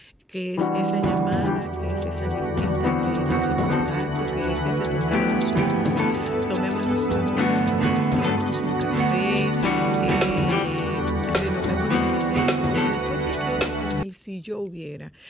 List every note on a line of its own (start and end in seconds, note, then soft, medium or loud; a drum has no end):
0.57 2.84 E2 medium
0.57 4.80 D3 medium
0.57 0.99 E3 medium
0.57 1.00 G3 medium
0.57 2.84 G3 medium
0.57 1.00 D4 medium
0.57 4.80 F#4 medium
0.57 1.01 F#4 medium
0.57 shaker soft
0.76 shaker soft
0.88 shaker medium
1.02 1.41 E3 medium
1.02 1.41 G3 medium
1.02 1.42 D4 medium
1.02 1.43 F#4 medium
1.02 high conga medium
1.02 shaker soft
1.17 shaker soft
1.32 high conga medium
1.32 low conga medium
1.32 shaker soft
1.43 1.55 E3 medium
1.43 1.55 G3 medium
1.43 1.56 D4 medium
1.43 1.56 G4 medium
1.43 shaker medium
1.61 shaker soft
1.73 shaker soft
1.89 shaker soft
2.02 shaker medium
2.17 shaker soft
2.30 shaker soft
2.57 low conga medium
2.57 shaker medium
2.74 shaker soft
2.84 4.83 D2 medium
2.84 3.26 E3 medium
2.84 7.35 E3 medium
2.84 3.26 B3 medium
2.84 3.27 C4 medium
2.84 3.27 F#4 medium
2.84 4.82 B4 medium
2.84 shaker soft
3.03 shaker soft
3.15 shaker medium
3.29 3.67 E3 medium
3.29 3.68 B3 medium
3.29 3.68 C4 medium
3.29 3.69 F#4 medium
3.29 high conga medium
3.29 shaker soft
3.43 shaker soft
3.58 high conga medium
3.58 low conga medium
3.58 shaker soft
3.69 3.81 E3 medium
3.69 3.81 B3 medium
3.69 3.82 C4 medium
3.69 3.82 A4 medium
3.69 shaker medium
3.87 shaker soft
3.99 shaker soft
4.15 shaker soft
4.27 shaker medium
4.43 shaker soft
4.56 shaker soft
4.84 7.37 G2 medium
4.84 9.62 B3 medium
4.84 7.36 A4 medium
4.84 shaker medium
5.00 shaker soft
5.11 5.52 E3 medium
5.11 5.53 A3 medium
5.11 5.53 B3 medium
5.11 5.54 G4 loud
5.11 shaker soft
5.29 shaker soft
5.41 shaker medium
5.55 5.94 E3 medium
5.55 5.94 A3 medium
5.55 5.95 B3 medium
5.55 5.95 G4 medium
5.55 high conga medium
5.55 shaker soft
5.69 shaker soft
5.85 high conga medium
5.85 low conga medium
5.85 shaker soft
5.96 6.08 E3 medium
5.96 6.08 A3 medium
5.96 6.09 B3 medium
5.96 6.09 A4 medium
5.96 shaker medium
6.14 shaker soft
6.26 shaker soft
6.42 shaker soft
6.54 shaker medium
6.70 shaker soft
6.82 shaker soft
7.11 low conga medium
7.11 shaker medium
7.27 shaker soft
7.37 9.63 D2 medium
7.37 7.78 D3 medium
7.37 9.63 D3 medium
7.37 7.79 A3 medium
7.37 7.80 B3 medium
7.37 9.63 F#4 medium
7.37 7.80 F#4 loud
7.37 shaker soft
7.55 shaker soft
7.67 high conga medium
7.67 shaker medium
7.81 8.20 D3 medium
7.81 8.20 A3 medium
7.81 8.21 B3 medium
7.81 8.21 F#4 medium
7.81 high conga medium
7.81 shaker soft
7.95 shaker soft
8.12 high conga medium
8.12 low conga medium
8.12 shaker soft
8.21 8.33 D3 medium
8.21 8.34 A3 medium
8.21 8.34 B3 medium
8.21 8.35 A4 medium
8.21 shaker medium
8.40 shaker soft
8.52 shaker soft
8.68 shaker soft
8.80 shaker medium
8.93 9.61 D3 medium
8.93 9.62 A3 medium
8.93 shaker soft
8.97 9.63 B3 medium
8.97 9.64 F#4 medium
9.09 shaker soft
9.25 shaker soft
9.37 shaker medium
9.53 shaker soft
9.63 11.89 E2 medium
9.63 11.89 D3 medium
9.63 10.05 E3 medium
9.63 10.05 G3 medium
9.63 11.89 G3 medium
9.63 10.06 D4 medium
9.63 13.86 F#4 medium
9.63 10.06 F#4 medium
9.63 shaker soft
9.81 shaker soft
9.93 shaker medium
10.08 10.46 E3 medium
10.08 10.47 G3 medium
10.08 10.48 D4 medium
10.08 10.48 F#4 medium
10.08 high conga medium
10.08 shaker soft
10.21 snare medium
10.21 shaker soft
10.37 high conga medium
10.37 low conga medium
10.37 shaker soft
10.49 10.60 E3 medium
10.49 10.61 G3 medium
10.49 10.61 D4 medium
10.49 10.62 G4 medium
10.49 shaker medium
10.66 shaker soft
10.78 shaker soft
10.95 shaker soft
11.07 shaker medium
11.23 shaker soft
11.35 snare medium
11.35 shaker soft
11.63 low conga medium
11.63 shaker medium
11.80 shaker soft
11.90 13.87 D2 medium
11.90 13.87 D3 medium
11.90 12.32 E3 medium
11.90 14.03 E3 medium
11.90 12.32 B3 medium
11.90 12.33 C4 medium
11.90 12.33 F#4 loud
11.90 13.87 B4 medium
11.90 shaker soft
12.08 shaker soft
12.20 shaker medium
12.34 12.73 E3 medium
12.34 12.73 B3 medium
12.34 12.74 C4 medium
12.34 12.74 F#4 medium
12.34 high conga medium
12.34 shaker soft
12.48 snare medium
12.48 shaker soft
12.64 high conga medium
12.64 low conga medium
12.64 shaker soft
12.74 12.86 E3 medium
12.74 12.87 B3 medium
12.74 12.87 C4 medium
12.74 12.88 A4 medium
12.74 shaker medium
12.93 shaker soft
13.05 shaker soft
13.21 shaker soft
13.33 shaker medium
13.49 shaker soft
13.61 snare medium
13.61 shaker soft
13.90 shaker medium